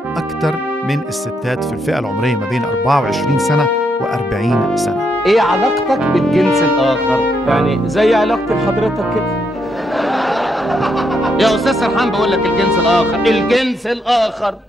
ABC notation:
X:1
M:3/4
L:1/16
Q:1/4=120
K:Eb
V:1 name="Cornet"
G8 E3 D | z4 B3 c B3 A | B8 G3 F | z4 A3 B A3 G |
z4 B3 c B3 A | z4 F3 G F3 E | E4 D4 z4 | z4 B3 c B3 A |
B8 G3 F |]
V:2 name="Trumpet"
G8 E3 D | z4 B3 c B3 A | B8 G3 F | z4 A3 B A3 G |
z4 B3 c B3 A | z4 F3 G F3 E | E4 D4 z4 | z4 B3 c B3 A |
B8 G3 F |]
V:3 name="French horn"
C2 B,2 C4 G,4 | B,2 C6 B,4 | G,2 C2 B,8 | F6 z2 E4 |
D8 C4 | B,2 C2 D4 E4 | B,4 B,2 D2 C2 B,2 | C8 B,4 |
G2 F2 G2 F2 D4 |]
V:4 name="Trombone" clef=bass
C2 z8 z2 | G,2 z8 z2 | E,2 z8 z2 | C,2 z8 z2 |
C,2 z8 z2 | D,2 z6 E,2 z2 | F,2 z8 z2 | G,4 G,4 G,4 |
F,8 G,4 |]
V:5 name="Tuba" clef=bass
E,,4 z8 | E,,4 z8 | G,,,4 z8 | A,,,4 z8 |
F,,,4 z8 | B,,,4 z4 C,,4 | B,,,4 z8 | E,,12 |
D,,12 |]